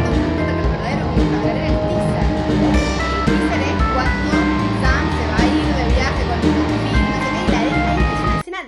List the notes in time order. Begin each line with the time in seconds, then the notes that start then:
Already playing: B2 E3 G#3 B3 E4 D5
0.10 E1 E2 B2 E3, kick, snare
0.37 F1 E2 B2 E3 G#3 C5
0.62 G#1 G#2 D#3 G#3, kick, floor tom
0.89 G#1 G#2 D#3 G#3 C4, floor tom
1.03 floor tom
1.16 G#1 G#2 D#3 G#3, kick, snare
1.43 G#1 G#2 D#3 G#3 D#4, floor tom, mid tom
1.68 G#1 G#2 D#3 G#3 G#4, kick, floor tom, mid tom
1.82 floor tom
1.95 G#1 G#2 D#3 G#3 D#4, floor tom
2.09 floor tom, mid tom
2.21 G#1 G#2 D#3 G#3, kick, snare
2.35 snare
2.48 B1 G#2 D#3 G#3 C4, snare
2.62 snare
2.74 C1 C2 G2 C3 G3 E4 D5, kick, crash
3.00 G3 E4 E5, ride
3.04 C3
3.26 C1 G2 C3 G3 E4 C5, kick, snare, ride
3.51 F1 C2 G2 C3 G3 E4 B4, ride
3.78 C1 G2 C3 G3 E4 A4, kick, ride
4.04 C1 C2 G2 C3 G3 E4 B4, kick, ride
4.20 snare
4.31 C1 G2 C3 G3 E4 C5, snare, ride
4.57 A1 C3 G3 E4, ride
4.84 D#1 D#2 A#2 D#3 G3 A#3 D#4 D#5, kick, ride
5.10 D#1 D#3 G3 A#3 D#4, ride
5.36 D#1 D#3 G3 A#3 D#4, kick, snare, ride
5.63 C2 D#2 A#2 D#3 G3 A#3 D#4, ride
5.89 D#1 D#3 G3 A#3 D#4, kick, ride
6.15 D#1 D#2 A#2 D#3 G3 A#3 D#4, kick, ride
6.42 D#1 D#3 G3 A#3 D#4, snare, ride
6.68 A1 D#3 G3 A#3 D#4, ride
6.93 G#1 G#2 D#3 G#3 C4 D#4 G#4 C5, kick, ride
7.10 snare
7.19 G#3 C4 D#4 G#4 C5, ride
7.46 G#1 G#3 C4 D#4 G#4, kick, snare, ride
7.72 C2 D#3 G#3 C4 D#4 G#4 F5, ride
7.76 G#2
7.97 G#1 G#3 C4 D#4 D#5, kick, ride
8.02 G#4
8.24 G#1 G#3 C4 D#4 G#4 D#5, kick, ride
8.28 G#2 D#3